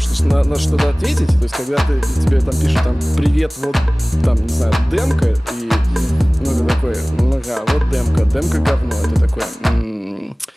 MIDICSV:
0, 0, Header, 1, 3, 480
1, 0, Start_track
1, 0, Tempo, 491803
1, 298, Time_signature, 4, 2, 24, 8
1, 9615, End_track
2, 0, Start_track
2, 0, Title_t, "Detuned saw bass"
2, 0, Program_c, 0, 39
2, 0, Note_on_c, 0, 34, 99
2, 138, Note_off_c, 0, 34, 0
2, 184, Note_on_c, 0, 39, 103
2, 496, Note_off_c, 0, 39, 0
2, 538, Note_on_c, 0, 39, 98
2, 858, Note_off_c, 0, 39, 0
2, 905, Note_on_c, 0, 39, 105
2, 1217, Note_off_c, 0, 39, 0
2, 1257, Note_on_c, 0, 39, 86
2, 1355, Note_off_c, 0, 39, 0
2, 1737, Note_on_c, 0, 34, 105
2, 2058, Note_off_c, 0, 34, 0
2, 2104, Note_on_c, 0, 39, 104
2, 2416, Note_off_c, 0, 39, 0
2, 2458, Note_on_c, 0, 39, 103
2, 2778, Note_off_c, 0, 39, 0
2, 2824, Note_on_c, 0, 39, 103
2, 3136, Note_off_c, 0, 39, 0
2, 3177, Note_on_c, 0, 37, 84
2, 3275, Note_off_c, 0, 37, 0
2, 3657, Note_on_c, 0, 34, 99
2, 3978, Note_off_c, 0, 34, 0
2, 4025, Note_on_c, 0, 39, 100
2, 4337, Note_off_c, 0, 39, 0
2, 4378, Note_on_c, 0, 39, 100
2, 4698, Note_off_c, 0, 39, 0
2, 4745, Note_on_c, 0, 39, 106
2, 5057, Note_off_c, 0, 39, 0
2, 5097, Note_on_c, 0, 37, 88
2, 5195, Note_off_c, 0, 37, 0
2, 5577, Note_on_c, 0, 34, 103
2, 5897, Note_off_c, 0, 34, 0
2, 5944, Note_on_c, 0, 39, 89
2, 6256, Note_off_c, 0, 39, 0
2, 6297, Note_on_c, 0, 39, 99
2, 6618, Note_off_c, 0, 39, 0
2, 6664, Note_on_c, 0, 39, 106
2, 6976, Note_off_c, 0, 39, 0
2, 7017, Note_on_c, 0, 37, 86
2, 7115, Note_off_c, 0, 37, 0
2, 7497, Note_on_c, 0, 34, 101
2, 7818, Note_off_c, 0, 34, 0
2, 7864, Note_on_c, 0, 39, 102
2, 8176, Note_off_c, 0, 39, 0
2, 8218, Note_on_c, 0, 39, 97
2, 8538, Note_off_c, 0, 39, 0
2, 8585, Note_on_c, 0, 39, 102
2, 8897, Note_off_c, 0, 39, 0
2, 8938, Note_on_c, 0, 39, 87
2, 9036, Note_off_c, 0, 39, 0
2, 9418, Note_on_c, 0, 34, 103
2, 9615, Note_off_c, 0, 34, 0
2, 9615, End_track
3, 0, Start_track
3, 0, Title_t, "Drums"
3, 57, Note_on_c, 9, 46, 106
3, 155, Note_off_c, 9, 46, 0
3, 184, Note_on_c, 9, 42, 55
3, 282, Note_off_c, 9, 42, 0
3, 297, Note_on_c, 9, 36, 122
3, 297, Note_on_c, 9, 42, 76
3, 395, Note_off_c, 9, 36, 0
3, 395, Note_off_c, 9, 42, 0
3, 424, Note_on_c, 9, 42, 36
3, 521, Note_off_c, 9, 42, 0
3, 537, Note_on_c, 9, 46, 108
3, 635, Note_off_c, 9, 46, 0
3, 664, Note_on_c, 9, 42, 54
3, 761, Note_off_c, 9, 42, 0
3, 777, Note_on_c, 9, 36, 110
3, 777, Note_on_c, 9, 42, 77
3, 779, Note_on_c, 9, 39, 124
3, 875, Note_off_c, 9, 36, 0
3, 875, Note_off_c, 9, 42, 0
3, 877, Note_off_c, 9, 39, 0
3, 1018, Note_on_c, 9, 37, 61
3, 1018, Note_on_c, 9, 46, 107
3, 1116, Note_off_c, 9, 37, 0
3, 1116, Note_off_c, 9, 46, 0
3, 1145, Note_on_c, 9, 37, 61
3, 1145, Note_on_c, 9, 42, 54
3, 1242, Note_off_c, 9, 37, 0
3, 1242, Note_off_c, 9, 42, 0
3, 1257, Note_on_c, 9, 36, 125
3, 1259, Note_on_c, 9, 42, 79
3, 1355, Note_off_c, 9, 36, 0
3, 1356, Note_off_c, 9, 42, 0
3, 1385, Note_on_c, 9, 42, 38
3, 1483, Note_off_c, 9, 42, 0
3, 1498, Note_on_c, 9, 46, 112
3, 1500, Note_on_c, 9, 39, 64
3, 1596, Note_off_c, 9, 46, 0
3, 1597, Note_off_c, 9, 39, 0
3, 1624, Note_on_c, 9, 42, 52
3, 1722, Note_off_c, 9, 42, 0
3, 1737, Note_on_c, 9, 36, 109
3, 1739, Note_on_c, 9, 42, 79
3, 1740, Note_on_c, 9, 39, 125
3, 1835, Note_off_c, 9, 36, 0
3, 1836, Note_off_c, 9, 42, 0
3, 1838, Note_off_c, 9, 39, 0
3, 1979, Note_on_c, 9, 37, 76
3, 1979, Note_on_c, 9, 46, 110
3, 2076, Note_off_c, 9, 37, 0
3, 2076, Note_off_c, 9, 46, 0
3, 2105, Note_on_c, 9, 42, 53
3, 2202, Note_off_c, 9, 42, 0
3, 2218, Note_on_c, 9, 36, 125
3, 2218, Note_on_c, 9, 42, 74
3, 2315, Note_off_c, 9, 36, 0
3, 2316, Note_off_c, 9, 42, 0
3, 2345, Note_on_c, 9, 42, 35
3, 2443, Note_off_c, 9, 42, 0
3, 2458, Note_on_c, 9, 46, 115
3, 2555, Note_off_c, 9, 46, 0
3, 2585, Note_on_c, 9, 42, 51
3, 2683, Note_off_c, 9, 42, 0
3, 2698, Note_on_c, 9, 36, 112
3, 2699, Note_on_c, 9, 42, 79
3, 2701, Note_on_c, 9, 39, 120
3, 2795, Note_off_c, 9, 36, 0
3, 2796, Note_off_c, 9, 42, 0
3, 2798, Note_off_c, 9, 39, 0
3, 2938, Note_on_c, 9, 46, 108
3, 3036, Note_off_c, 9, 46, 0
3, 3065, Note_on_c, 9, 42, 52
3, 3162, Note_off_c, 9, 42, 0
3, 3178, Note_on_c, 9, 36, 127
3, 3178, Note_on_c, 9, 42, 78
3, 3275, Note_off_c, 9, 36, 0
3, 3276, Note_off_c, 9, 42, 0
3, 3305, Note_on_c, 9, 42, 35
3, 3403, Note_off_c, 9, 42, 0
3, 3419, Note_on_c, 9, 46, 111
3, 3517, Note_off_c, 9, 46, 0
3, 3546, Note_on_c, 9, 37, 67
3, 3546, Note_on_c, 9, 42, 52
3, 3644, Note_off_c, 9, 37, 0
3, 3644, Note_off_c, 9, 42, 0
3, 3658, Note_on_c, 9, 36, 110
3, 3659, Note_on_c, 9, 42, 78
3, 3660, Note_on_c, 9, 39, 123
3, 3755, Note_off_c, 9, 36, 0
3, 3756, Note_off_c, 9, 42, 0
3, 3758, Note_off_c, 9, 39, 0
3, 3786, Note_on_c, 9, 37, 64
3, 3883, Note_off_c, 9, 37, 0
3, 3899, Note_on_c, 9, 46, 109
3, 3996, Note_off_c, 9, 46, 0
3, 4025, Note_on_c, 9, 42, 51
3, 4122, Note_off_c, 9, 42, 0
3, 4137, Note_on_c, 9, 36, 119
3, 4138, Note_on_c, 9, 42, 73
3, 4235, Note_off_c, 9, 36, 0
3, 4236, Note_off_c, 9, 42, 0
3, 4264, Note_on_c, 9, 42, 37
3, 4362, Note_off_c, 9, 42, 0
3, 4378, Note_on_c, 9, 46, 108
3, 4475, Note_off_c, 9, 46, 0
3, 4505, Note_on_c, 9, 42, 52
3, 4602, Note_off_c, 9, 42, 0
3, 4617, Note_on_c, 9, 36, 112
3, 4618, Note_on_c, 9, 42, 76
3, 4620, Note_on_c, 9, 39, 119
3, 4715, Note_off_c, 9, 36, 0
3, 4716, Note_off_c, 9, 42, 0
3, 4718, Note_off_c, 9, 39, 0
3, 4858, Note_on_c, 9, 37, 66
3, 4858, Note_on_c, 9, 46, 109
3, 4955, Note_off_c, 9, 37, 0
3, 4955, Note_off_c, 9, 46, 0
3, 4985, Note_on_c, 9, 37, 66
3, 4985, Note_on_c, 9, 42, 50
3, 5082, Note_off_c, 9, 37, 0
3, 5082, Note_off_c, 9, 42, 0
3, 5097, Note_on_c, 9, 36, 123
3, 5098, Note_on_c, 9, 42, 75
3, 5195, Note_off_c, 9, 36, 0
3, 5195, Note_off_c, 9, 42, 0
3, 5224, Note_on_c, 9, 42, 35
3, 5322, Note_off_c, 9, 42, 0
3, 5337, Note_on_c, 9, 46, 110
3, 5339, Note_on_c, 9, 39, 61
3, 5435, Note_off_c, 9, 46, 0
3, 5437, Note_off_c, 9, 39, 0
3, 5464, Note_on_c, 9, 42, 52
3, 5561, Note_off_c, 9, 42, 0
3, 5577, Note_on_c, 9, 36, 108
3, 5577, Note_on_c, 9, 42, 74
3, 5579, Note_on_c, 9, 39, 115
3, 5674, Note_off_c, 9, 36, 0
3, 5675, Note_off_c, 9, 42, 0
3, 5676, Note_off_c, 9, 39, 0
3, 5704, Note_on_c, 9, 42, 36
3, 5802, Note_off_c, 9, 42, 0
3, 5817, Note_on_c, 9, 37, 80
3, 5817, Note_on_c, 9, 46, 111
3, 5915, Note_off_c, 9, 37, 0
3, 5915, Note_off_c, 9, 46, 0
3, 5944, Note_on_c, 9, 42, 49
3, 6041, Note_off_c, 9, 42, 0
3, 6057, Note_on_c, 9, 36, 120
3, 6057, Note_on_c, 9, 42, 74
3, 6154, Note_off_c, 9, 36, 0
3, 6154, Note_off_c, 9, 42, 0
3, 6184, Note_on_c, 9, 42, 36
3, 6281, Note_off_c, 9, 42, 0
3, 6297, Note_on_c, 9, 46, 109
3, 6394, Note_off_c, 9, 46, 0
3, 6424, Note_on_c, 9, 42, 51
3, 6521, Note_off_c, 9, 42, 0
3, 6537, Note_on_c, 9, 36, 107
3, 6538, Note_on_c, 9, 42, 75
3, 6539, Note_on_c, 9, 39, 115
3, 6634, Note_off_c, 9, 36, 0
3, 6635, Note_off_c, 9, 42, 0
3, 6637, Note_off_c, 9, 39, 0
3, 6777, Note_on_c, 9, 46, 102
3, 6875, Note_off_c, 9, 46, 0
3, 6905, Note_on_c, 9, 42, 51
3, 7002, Note_off_c, 9, 42, 0
3, 7017, Note_on_c, 9, 36, 124
3, 7018, Note_on_c, 9, 42, 75
3, 7114, Note_off_c, 9, 36, 0
3, 7116, Note_off_c, 9, 42, 0
3, 7144, Note_on_c, 9, 42, 36
3, 7242, Note_off_c, 9, 42, 0
3, 7258, Note_on_c, 9, 46, 107
3, 7355, Note_off_c, 9, 46, 0
3, 7385, Note_on_c, 9, 37, 69
3, 7385, Note_on_c, 9, 42, 51
3, 7483, Note_off_c, 9, 37, 0
3, 7483, Note_off_c, 9, 42, 0
3, 7497, Note_on_c, 9, 36, 107
3, 7498, Note_on_c, 9, 42, 77
3, 7500, Note_on_c, 9, 39, 113
3, 7595, Note_off_c, 9, 36, 0
3, 7596, Note_off_c, 9, 42, 0
3, 7597, Note_off_c, 9, 39, 0
3, 7625, Note_on_c, 9, 37, 70
3, 7722, Note_off_c, 9, 37, 0
3, 7738, Note_on_c, 9, 46, 108
3, 7835, Note_off_c, 9, 46, 0
3, 7864, Note_on_c, 9, 42, 51
3, 7962, Note_off_c, 9, 42, 0
3, 7977, Note_on_c, 9, 36, 112
3, 7978, Note_on_c, 9, 42, 78
3, 8075, Note_off_c, 9, 36, 0
3, 8075, Note_off_c, 9, 42, 0
3, 8105, Note_on_c, 9, 42, 37
3, 8202, Note_off_c, 9, 42, 0
3, 8218, Note_on_c, 9, 46, 101
3, 8315, Note_off_c, 9, 46, 0
3, 8345, Note_on_c, 9, 42, 52
3, 8442, Note_off_c, 9, 42, 0
3, 8458, Note_on_c, 9, 36, 104
3, 8458, Note_on_c, 9, 42, 81
3, 8460, Note_on_c, 9, 39, 116
3, 8555, Note_off_c, 9, 36, 0
3, 8556, Note_off_c, 9, 42, 0
3, 8557, Note_off_c, 9, 39, 0
3, 8698, Note_on_c, 9, 37, 69
3, 8698, Note_on_c, 9, 46, 101
3, 8796, Note_off_c, 9, 37, 0
3, 8796, Note_off_c, 9, 46, 0
3, 8825, Note_on_c, 9, 37, 67
3, 8825, Note_on_c, 9, 42, 53
3, 8923, Note_off_c, 9, 37, 0
3, 8923, Note_off_c, 9, 42, 0
3, 8938, Note_on_c, 9, 36, 122
3, 8938, Note_on_c, 9, 42, 79
3, 9036, Note_off_c, 9, 36, 0
3, 9036, Note_off_c, 9, 42, 0
3, 9065, Note_on_c, 9, 42, 37
3, 9163, Note_off_c, 9, 42, 0
3, 9178, Note_on_c, 9, 46, 100
3, 9180, Note_on_c, 9, 39, 61
3, 9276, Note_off_c, 9, 46, 0
3, 9277, Note_off_c, 9, 39, 0
3, 9305, Note_on_c, 9, 42, 52
3, 9402, Note_off_c, 9, 42, 0
3, 9418, Note_on_c, 9, 36, 102
3, 9418, Note_on_c, 9, 42, 78
3, 9420, Note_on_c, 9, 39, 114
3, 9515, Note_off_c, 9, 36, 0
3, 9516, Note_off_c, 9, 42, 0
3, 9517, Note_off_c, 9, 39, 0
3, 9615, End_track
0, 0, End_of_file